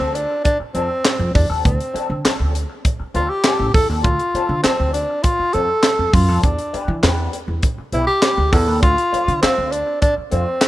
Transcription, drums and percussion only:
0.15 closed hi-hat medium
0.45 kick medium
0.45 closed hi-hat medium
0.75 closed hi-hat medium
1.05 snare loud
1.05 clap loud
1.05 closed hi-hat medium
1.35 kick loud
1.35 open hi-hat medium
1.65 kick medium
1.65 closed hi-hat medium
1.80 closed hi-hat medium
1.96 closed hi-hat medium
2.25 snare loud
2.25 clap medium
2.25 closed hi-hat medium
2.55 closed hi-hat medium
2.85 kick medium
2.85 closed hi-hat medium
3.15 closed hi-hat medium
3.44 snare loud
3.44 clap loud
3.44 closed hi-hat loud
3.74 kick loud
3.74 open hi-hat medium
4.04 kick loud
4.04 closed hi-hat medium
4.19 closed hi-hat medium
4.35 closed hi-hat medium
4.64 snare loud
4.64 clap medium
4.64 closed hi-hat medium
4.94 closed hi-hat medium
5.24 kick medium
5.24 closed hi-hat medium
5.53 closed hi-hat medium
5.83 snare loud
5.83 clap medium
5.83 closed hi-hat medium
6.13 kick loud
6.13 open hi-hat medium
6.43 kick loud
6.43 closed hi-hat medium
6.59 closed hi-hat medium
6.74 closed hi-hat medium
7.03 snare loud
7.03 clap medium
7.03 closed hi-hat medium
7.33 closed hi-hat medium
7.63 kick medium
7.63 closed hi-hat medium
7.92 closed hi-hat medium
8.22 snare loud
8.22 clap medium
8.22 closed hi-hat medium
8.53 kick loud
8.53 open hi-hat medium
8.83 kick loud
8.83 closed hi-hat medium
8.98 closed hi-hat medium
9.14 closed hi-hat medium
9.28 closed hi-hat medium
9.43 snare loud
9.43 clap medium
9.43 closed hi-hat medium
9.72 closed hi-hat medium
10.02 kick medium
10.02 closed hi-hat medium
10.32 closed hi-hat medium
10.61 snare loud
10.61 clap loud
10.61 closed hi-hat medium

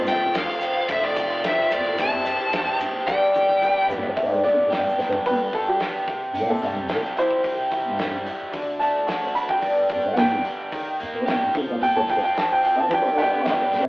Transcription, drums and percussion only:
0.06 ride medium
0.06 shaker medium
0.34 snare loud
0.34 ride loud
0.34 shaker medium
0.61 ride medium
0.61 shaker loud
0.89 kick loud
0.89 ride loud
0.89 shaker medium
1.16 kick medium
1.16 ride medium
1.16 shaker medium
1.30 shaker soft
1.44 snare loud
1.44 ride loud
1.44 shaker medium
1.71 ride medium
1.71 shaker medium
1.98 kick loud
1.98 ride loud
1.98 shaker medium
2.26 ride medium
2.26 shaker medium
2.39 shaker soft
2.53 snare loud
2.53 ride medium
2.53 shaker medium
2.80 ride medium
2.80 shaker loud
3.08 kick loud
3.08 snare medium
3.08 shaker medium
3.35 high tom medium
3.35 shaker medium
3.49 high tom medium
3.62 mid tom medium
3.62 shaker medium
3.90 floor tom medium
3.90 shaker medium
4.03 floor tom medium
4.17 kick loud
4.17 open hi-hat medium
4.44 open hi-hat soft
4.72 snare loud
4.72 open hi-hat medium
5.00 snare soft
5.00 open hi-hat soft
5.13 kick medium
5.26 kick medium
5.26 open hi-hat medium
5.53 kick medium
5.53 open hi-hat medium
5.80 snare loud
5.80 open hi-hat medium
6.08 kick medium
6.08 open hi-hat soft
6.35 open hi-hat medium
6.63 open hi-hat soft
6.89 snare loud
6.89 open hi-hat medium
7.05 snare soft
7.17 open hi-hat soft
7.31 kick medium
7.44 kick medium
7.44 open hi-hat medium
7.72 kick medium
7.72 open hi-hat soft
7.99 snare loud
7.99 open hi-hat medium
8.26 open hi-hat medium
8.54 kick loud
8.54 open hi-hat medium
8.81 open hi-hat soft
9.08 snare loud
9.08 open hi-hat medium
9.35 open hi-hat medium
9.49 kick medium
9.62 kick medium
9.62 open hi-hat medium
9.89 kick medium
9.89 open hi-hat medium
10.17 snare loud
10.17 open hi-hat medium
10.45 open hi-hat medium
10.72 kick loud
10.72 open hi-hat medium
11.00 open hi-hat medium
11.28 snare loud
11.28 open hi-hat medium
11.55 kick loud
11.55 open hi-hat soft
11.83 open hi-hat medium
12.10 kick medium
12.10 open hi-hat medium
12.37 snare loud
12.37 open hi-hat medium
12.65 open hi-hat soft
12.91 kick loud
12.91 open hi-hat medium
13.18 open hi-hat soft
13.45 snare loud
13.45 open hi-hat medium
13.73 snare soft
13.73 open hi-hat medium

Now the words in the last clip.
kena dipercaya. Tentu di antara sebab Nabi itu bisa. Jadi percaya itu bukan sekedar jujur. Dia sanggup menerima beban. Itu juga bisa dipercaya. Misalnya gini, ada orang jujur tapi goblok. Kan untuk orang wahab gak bisa